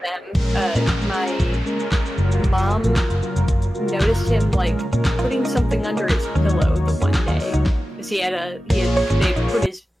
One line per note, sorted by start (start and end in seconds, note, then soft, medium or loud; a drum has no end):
0.00 noise sweep medium
0.35 0.56 A#1 loud
0.35 7.62 C#3 medium
0.35 0.68 G#3 medium
0.35 2.16 G#3 medium
0.35 4.49 A#3 medium
0.35 0.69 C#4 medium
0.35 6.32 F4 medium
0.35 0.69 A#4 loud
0.35 kick loud
0.35 crash medium
0.35 downlifter medium
0.35 shaker medium
0.49 shaker medium
0.61 shaker medium
0.75 0.85 A#2 loud
0.75 1.08 G#3 medium
0.75 1.08 C#4 medium
0.75 1.08 A#4 loud
0.75 shaker medium
0.87 1.08 A#1 medium
0.87 kick loud
0.87 snare medium
0.87 clap loud
0.87 shaker medium
1.02 shaker medium
1.13 1.58 G#3 medium
1.13 1.58 C#4 medium
1.13 1.58 A#4 medium
1.13 shaker medium
1.27 shaker medium
1.40 1.60 A#1 loud
1.40 kick loud
1.40 shaker medium
1.54 shaker medium
1.66 1.88 G#3 medium
1.66 1.88 C#4 medium
1.66 1.88 A#4 medium
1.66 shaker medium
1.80 shaker medium
1.92 2.18 G#3 medium
1.92 2.18 C#4 medium
1.92 kick loud
1.92 snare medium
1.92 clap loud
1.92 shaker medium
2.06 shaker medium
2.18 2.38 F#1 loud
2.18 2.73 F#3 medium
2.18 4.51 F#3 medium
2.18 2.73 F4 medium
2.18 2.73 A#4 medium
2.18 shaker soft
2.32 shaker medium
2.44 2.75 F#1 loud
2.44 kick loud
2.44 closed hi-hat medium
2.44 shaker medium
2.58 closed hi-hat medium
2.58 shaker medium
2.70 shaker medium
2.84 2.94 A#1 medium
2.84 3.16 F#3 medium
2.84 3.16 F4 medium
2.84 3.16 A#4 loud
2.84 closed hi-hat medium
2.84 shaker medium
2.96 kick loud
2.96 snare medium
2.96 clap loud
2.96 closed hi-hat medium
2.96 shaker medium
3.10 3.20 F#1 medium
3.10 closed hi-hat medium
3.10 shaker medium
3.22 3.67 F#3 medium
3.22 3.67 F4 medium
3.22 3.67 A#4 medium
3.22 shaker medium
3.36 3.46 F1 medium
3.36 closed hi-hat medium
3.36 shaker medium
3.48 3.69 F#1 loud
3.48 kick loud
3.48 closed hi-hat medium
3.48 shaker medium
3.62 closed hi-hat medium
3.62 shaker medium
3.74 3.97 F#3 medium
3.74 3.97 F4 medium
3.74 3.97 A#4 medium
3.74 shaker soft
3.89 closed hi-hat soft
3.89 shaker medium
4.00 4.21 F#1 medium
4.00 4.45 F#3 medium
4.00 4.45 F4 medium
4.00 4.45 A#4 loud
4.00 kick loud
4.00 snare medium
4.00 clap loud
4.00 closed hi-hat medium
4.00 shaker medium
4.15 closed hi-hat medium
4.15 shaker medium
4.27 4.47 G#1 medium
4.27 shaker medium
4.41 closed hi-hat medium
4.41 shaker medium
4.53 4.73 A#1 loud
4.53 4.86 G#3 medium
4.53 6.34 G#3 medium
4.53 6.34 A#3 medium
4.53 4.65 A#3 medium
4.53 4.86 C#4 medium
4.53 4.86 A#4 loud
4.53 kick loud
4.53 closed hi-hat medium
4.53 shaker medium
4.67 closed hi-hat medium
4.67 shaker medium
4.79 muted clean electric guitar stroke soft
4.79 shaker medium
4.93 5.02 A#2 loud
4.93 5.25 G#3 medium
4.93 5.03 C#4 medium
4.93 5.25 C#4 medium
4.93 5.25 A#4 loud
4.93 closed hi-hat medium
4.93 shaker medium
5.05 5.25 A#1 medium
5.05 kick loud
5.05 snare medium
5.05 clap loud
5.05 closed hi-hat medium
5.05 shaker medium
5.19 5.29 F4 medium
5.19 closed hi-hat medium
5.19 shaker medium
5.31 5.75 G#3 medium
5.31 5.75 C#4 medium
5.31 5.75 A#4 medium
5.31 muted clean electric guitar stroke soft
5.31 shaker medium
5.45 5.55 D#4 medium
5.45 closed hi-hat medium
5.45 shaker medium
5.57 5.78 A#1 loud
5.57 kick loud
5.57 closed hi-hat medium
5.57 shaker medium
5.71 5.82 C#4 medium
5.71 closed hi-hat medium
5.71 shaker medium
5.83 6.05 G#3 medium
5.83 6.05 C#4 medium
5.83 6.06 D#4 medium
5.83 muted clean electric guitar stroke soft
5.83 shaker soft
5.97 6.08 A#3 medium
5.97 closed hi-hat soft
5.97 shaker medium
6.09 6.35 G#3 medium
6.09 6.35 C#4 medium
6.09 6.36 A#4 loud
6.09 kick loud
6.09 snare medium
6.09 clap loud
6.09 closed hi-hat medium
6.09 shaker medium
6.23 closed hi-hat medium
6.23 shaker medium
6.35 6.56 D#2 loud
6.35 6.90 F#3 medium
6.35 6.47 C#4 medium
6.35 6.90 D#4 medium
6.35 6.90 C#5 loud
6.35 shaker medium
6.49 closed hi-hat medium
6.49 shaker medium
6.62 6.93 D#2 loud
6.62 6.73 D#4 medium
6.62 kick loud
6.62 closed hi-hat medium
6.62 shaker medium
6.76 closed hi-hat medium
6.76 shaker medium
6.88 muted clean electric guitar stroke soft
6.88 open hi-hat medium
6.88 shaker medium
7.01 7.11 F#2 medium
7.01 7.34 F#3 medium
7.01 7.12 C#4 medium
7.01 7.34 D#4 medium
7.01 7.34 G#4 loud
7.01 closed hi-hat medium
7.01 shaker medium
7.14 kick loud
7.14 snare medium
7.14 clap loud
7.14 closed hi-hat medium
7.14 shaker medium
7.28 7.37 D#2 medium
7.28 7.38 F4 medium
7.28 closed hi-hat medium
7.28 shaker medium
7.40 7.66 F#3 medium
7.40 7.66 D#4 medium
7.40 7.66 C#5 loud
7.40 muted clean electric guitar stroke soft
7.40 open hi-hat medium
7.40 shaker medium
7.54 7.63 C#2 medium
7.54 7.64 D#4 medium
7.54 closed hi-hat medium
7.54 shaker medium
7.66 kick loud
7.66 snare medium
8.70 9.01 A#1 loud
8.70 9.66 C#3 medium
8.70 9.66 G#3 medium
8.70 9.03 A#3 medium
8.70 8.82 A#3 medium
8.70 9.66 A#3 medium
8.70 9.03 F4 medium
8.70 9.66 F4 medium
8.70 9.03 G#4 medium
8.70 9.04 C#5 loud
8.70 kick loud
8.70 closed hi-hat medium
8.70 crash loud
8.70 downlifter medium
8.70 shaker medium
8.84 closed hi-hat medium
8.84 shaker medium
8.96 9.66 C#5 medium
8.96 muted clean electric guitar stroke soft
8.96 open hi-hat medium
8.96 shaker medium
9.10 9.20 G#1 medium
9.10 9.32 A#3 medium
9.10 9.21 C#4 medium
9.10 9.32 F4 medium
9.10 9.32 G#4 medium
9.10 9.32 C#5 medium
9.10 closed hi-hat medium
9.10 shaker medium
9.22 kick loud
9.22 snare loud
9.22 clap medium
9.22 clap loud
9.22 closed hi-hat medium
9.22 shaker medium
9.36 9.46 A#1 medium
9.36 9.66 A#3 medium
9.36 9.47 D#4 medium
9.36 9.66 F4 medium
9.36 9.66 G#4 medium
9.36 9.66 C#5 medium
9.36 closed hi-hat medium
9.36 shaker medium
9.48 muted clean electric guitar stroke soft
9.48 open hi-hat medium
9.48 shaker medium
9.62 9.66 A#1 medium
9.62 9.66 C#4 medium
9.62 closed hi-hat medium
9.62 shaker medium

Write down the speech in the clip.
them, uh, my mom noticed him like putting something under his pillow the one day because he had a he had they'd put his